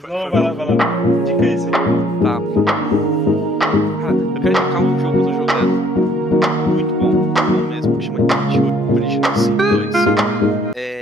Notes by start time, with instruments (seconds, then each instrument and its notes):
0.33 felt piano A#2 G#3 A#3 C#4 F4, analog synth pad F3 C#4 G#4 A#4
0.68 felt piano A#2 G#3 A#3 C#4 F4
0.80 clap
1.03 felt piano A#2 G#3 A#3 C#4 F4
1.38 felt piano A#2 G#3 A#3 C#4 F4
1.74 clap
1.85 felt piano A#2 G#3 A#3 C#4 F4
2.20 felt piano G#2 G#3 A#3 D#4 G#4, analog synth pad D#3 A#3
2.55 felt piano G#2 G#3 A#3 D#4 G#4
2.68 clap
2.91 felt piano G#2 G#3 A#3 D#4 G#4
3.26 felt piano G#2 G#3 A#3 D#4 G#4
3.62 clap
3.73 felt piano G#2 G#3 A#3 D#4 G#4
4.08 analog synth pad C#3 F#4, felt piano F#3 A#3 C#4 F#4
4.43 felt piano F#3 A#3 C#4 F#4
4.55 clap
4.78 felt piano F#3 A#3 C#4 F#4
5.13 felt piano F#3 A#3 C#4 F#4
5.49 clap
5.60 felt piano F#3 A#3 C#4 F#4
5.95 analog synth pad D#3 F#4, felt piano F#3 A#3 D#4 F#4
6.30 felt piano F#3 A#3 D#4 F#4
6.43 clap
6.66 felt piano F#3 A#3 D#4 F#4
7.01 felt piano F#3 A#3 D#4 F#4
7.12 felt piano F#3 A#3 D#4 F#4
7.37 clap
7.48 felt piano F#3 A#3 D#4 F#4
7.83 felt piano A#2 G#3 A#3 C#4 F4, analog synth pad C#3 G#3 F4
8.18 felt piano A#2 G#3 A#3 C#4 F4
8.30 clap
8.53 felt piano A#2 G#3 A#3 C#4 F4
8.88 felt piano A#2 G#3 A#3 C#4 F4
9.24 clap
9.35 felt piano A#2 G#3 A#3 C#4 F4
9.59 alto saxophone G#4
9.70 felt piano G#2 G#3 A#3 D#4 G#4, analog synth pad A#2 D#4
9.94 alto saxophone F4
10.05 felt piano G#2 G#3 A#3 D#4 G#4, alto saxophone F4
10.18 clap
10.41 felt piano G#2 G#3 A#3 D#4 G#4